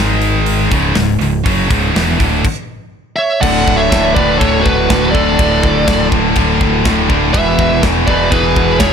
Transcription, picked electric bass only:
0.00 0.67 G#1 loud
0.72 0.94 C#1 loud
0.94 1.18 C#1 medium
1.19 1.43 C#1 medium
1.46 1.68 F#1 loud
1.70 1.93 C#1 medium
1.95 2.17 E1 medium
2.20 2.43 D1 medium
3.43 3.64 D1 loud
3.67 3.89 D1 loud
3.92 4.13 D1 medium
4.16 4.38 D1 medium
4.41 4.63 D1 medium
4.66 4.87 D1 loud
4.90 5.12 D1 medium
5.14 5.36 D1 medium
5.39 5.60 D1 medium
5.64 5.85 D1 loud
5.88 6.09 D1 medium
6.12 6.33 D1 loud
6.37 6.58 D1 medium
6.60 6.82 D1 medium
6.85 7.07 D1 medium
7.10 7.31 D1 medium
7.34 7.56 E1 loud
7.58 7.80 E1 loud
7.84 8.05 E1 medium
8.07 8.29 E1 medium
8.32 8.53 E1 medium
8.56 8.78 E1 loud
8.81 8.92 E1 medium

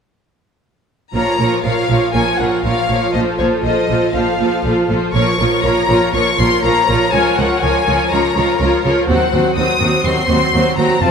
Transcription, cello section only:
1.15 1.23 A#2 soft
1.40 1.48 A#2 soft
1.64 1.72 A#2 soft
1.89 1.97 A#2 soft
2.14 2.22 A#2 soft
2.40 2.48 A#2 soft
2.65 2.73 A#2 soft
2.90 2.98 A#2 soft
3.15 3.23 A#2 soft
3.40 3.48 A#2 soft
3.64 3.72 A#2 soft
3.90 3.98 A#2 soft
4.15 4.23 A#2 soft
4.40 4.48 A#2 soft
4.65 4.73 A#2 soft
4.90 4.98 A#2 soft
5.15 5.23 A#2 soft
5.39 5.47 A#2 soft
5.64 5.72 A#2 soft
5.88 5.96 A#2 soft
6.13 6.21 A#2 medium
6.39 6.47 A#2 soft
6.63 6.71 A#2 soft
6.89 6.97 A#2 soft
7.14 7.22 C#2 soft
7.38 7.46 C#2 soft
7.63 7.71 C#2 soft
7.88 7.96 C#2 soft
8.13 8.21 C#2 medium
8.37 8.45 C#2 soft
8.60 8.68 C#2 soft
8.85 8.93 C#2 soft
9.09 9.17 D#2 soft
9.33 9.41 D#2 soft
9.57 9.65 D#2 soft
9.81 9.89 D#2 medium
10.05 10.13 D#2 medium
10.29 10.37 D#2 soft
10.54 10.62 D#2 soft
10.78 10.86 D#2 soft
11.02 11.10 F2 medium

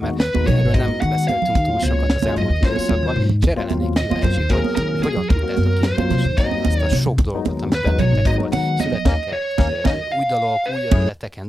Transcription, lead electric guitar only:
0.20 0.47 B4 medium
0.47 0.72 C#5 medium
0.74 1.01 D#5 medium
1.01 1.26 F#5 medium
1.28 1.83 F5 medium
1.83 2.33 C#5 medium
2.38 2.64 D#5 medium
2.65 3.04 C#5 medium
3.04 3.20 C5 medium
3.97 4.23 D#5 medium
4.23 4.51 C5 medium
4.50 4.75 A#4 medium
4.76 5.03 A#4 medium
5.03 5.28 G#4 medium
5.30 5.85 A#4 medium
5.84 6.38 C5 medium
6.38 6.81 D#5 medium
6.81 6.94 C#5 medium
7.75 8.01 B4 medium
7.99 8.24 C#5 medium
8.27 8.34 D#5 medium
8.53 8.77 F#5 medium
8.80 9.29 D#5 medium
9.33 9.86 C#5 medium
9.86 10.10 D#5 medium
10.12 10.68 F5 medium
10.66 11.09 C#5 medium

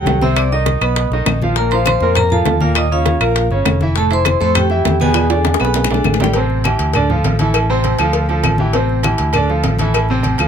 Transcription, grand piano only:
0.00 0.17 F#3 medium
0.00 0.17 F#4 medium
0.00 0.17 F#5 medium
0.22 0.47 C3 medium
0.22 0.47 C4 medium
0.22 0.47 C5 medium
0.52 0.77 D#3 medium
0.52 0.77 D#4 medium
0.52 0.77 D#5 medium
0.82 1.07 B3 medium
0.82 1.07 B4 medium
0.82 1.07 B5 medium
1.13 1.37 D#3 medium
1.13 1.37 D#4 medium
1.13 1.37 D#5 medium
1.42 1.54 F3 medium
1.42 1.55 F4 medium
1.42 1.55 F5 medium
1.58 1.70 A#2 medium
1.58 1.70 A#3 medium
1.58 1.70 A#4 medium
1.73 1.97 F3 medium
1.73 1.97 F4 medium
1.73 1.98 F5 medium
2.02 2.26 A#2 medium
2.02 2.27 A#3 medium
2.02 2.27 A#4 medium
2.31 2.56 F3 medium
2.31 2.56 F4 medium
2.31 2.56 F5 medium
2.61 2.86 A#2 medium
2.61 2.86 A#3 medium
2.61 2.86 A#4 medium
2.91 3.16 C#3 medium
2.91 3.16 C#4 medium
2.91 3.16 C#5 medium
3.21 3.46 A#3 medium
3.21 3.46 A#4 medium
3.21 3.46 A#5 medium
3.51 3.76 C#3 medium
3.51 3.76 C#4 medium
3.51 3.76 C#5 medium
3.82 3.94 E3 medium
3.82 3.94 E4 medium
3.82 3.94 E5 medium
3.96 4.08 A2 medium
3.96 4.08 A3 medium
3.96 4.09 A4 medium
4.11 4.35 E3 medium
4.11 4.35 E4 medium
4.11 4.35 E5 medium
4.40 4.65 A2 medium
4.40 4.65 A3 medium
4.40 4.65 A4 medium
4.70 4.95 E3 medium
4.70 4.95 E4 medium
4.70 4.95 E5 medium
5.01 5.25 B2 medium
5.01 5.25 B3 medium
5.01 5.25 B4 loud
5.31 5.55 D3 medium
5.31 5.55 D4 medium
5.31 5.55 D5 medium
5.60 5.85 B3 medium
5.60 5.85 B4 medium
5.60 5.85 B5 medium
5.91 6.15 D3 medium
5.91 6.15 D4 medium
5.91 6.16 D5 medium
6.21 6.33 G3 medium
6.21 6.33 G4 medium
6.21 6.33 G5 medium
6.36 6.60 C3 medium
6.36 6.60 C4 medium
6.36 6.61 C5 medium
6.66 6.90 E3 medium
6.66 6.90 E4 medium
6.66 6.90 G4 medium
6.95 7.08 D3 medium
6.95 7.08 D4 medium
6.95 7.08 D5 medium
7.10 7.34 F3 medium
7.10 7.35 F4 medium
7.10 7.35 A4 medium
7.40 7.65 E3 medium
7.40 7.65 E4 medium
7.40 7.65 A4 medium
7.70 7.94 C3 medium
7.70 7.94 C4 medium
7.70 7.95 C5 medium
8.00 8.24 F3 medium
8.00 8.24 F4 medium
8.00 8.25 A4 medium
8.29 8.54 F3 medium
8.29 8.54 F4 medium
8.29 8.54 A4 medium
8.59 8.72 E3 medium
8.59 8.72 E4 medium
8.59 8.72 G4 medium
8.74 8.99 C3 medium
8.74 8.99 C4 medium
8.74 9.00 C5 medium
9.04 9.29 E3 medium
9.04 9.29 E4 medium
9.04 9.29 G4 medium
9.34 9.47 D3 medium
9.34 9.47 D4 medium
9.34 9.47 D5 medium
9.49 9.74 F3 medium
9.49 9.74 F4 medium
9.49 9.74 A4 medium
9.80 10.04 E3 medium
9.80 10.04 E4 medium
9.80 10.04 A4 medium
10.10 10.34 C3 medium
10.10 10.35 C4 medium
10.10 10.35 C5 medium
10.40 10.47 F3 medium
10.40 10.47 F4 medium
10.40 10.47 A4 medium

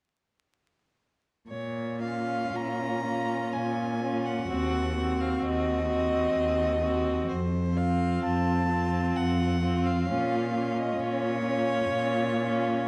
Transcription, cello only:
1.50 2.44 A#2 soft
2.55 3.42 A#2 soft
3.55 4.39 A#2 soft
4.50 5.32 D#2 soft
5.43 6.24 D#2 soft
6.35 7.18 D#2 soft
7.30 8.13 F2 soft
8.23 9.06 F2 soft
9.17 9.98 F2 soft
10.09 10.89 A#2 soft
10.99 11.81 A#2 soft
11.91 12.78 A#2 medium

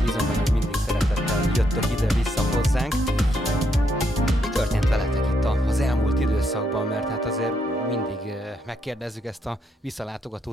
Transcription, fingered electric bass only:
0.20 0.29 D2 loud
0.35 0.43 G#1 medium
0.47 0.57 D2 loud
0.74 0.84 G#1 medium
0.89 1.03 G#1 medium
1.02 1.11 D2 medium
1.29 1.38 G#1 medium
1.44 1.52 G#1 medium
1.56 1.66 D2 loud
1.83 1.93 G#1 loud
1.98 2.12 G#1 medium
2.11 2.20 D2 medium
2.37 2.47 G#1 loud
2.52 2.60 G#1 medium
2.65 2.75 D2 loud
2.92 3.02 G#1 medium
3.07 3.21 G#1 medium
3.19 3.29 D2 medium
3.47 3.56 G#1 medium
3.62 3.69 G#1 medium
3.74 3.84 D2 loud
4.01 4.11 G#1 medium
4.16 4.24 G#1 medium
4.28 4.38 D2 loud
4.55 4.65 G#1 medium
4.71 4.79 G#1 loud

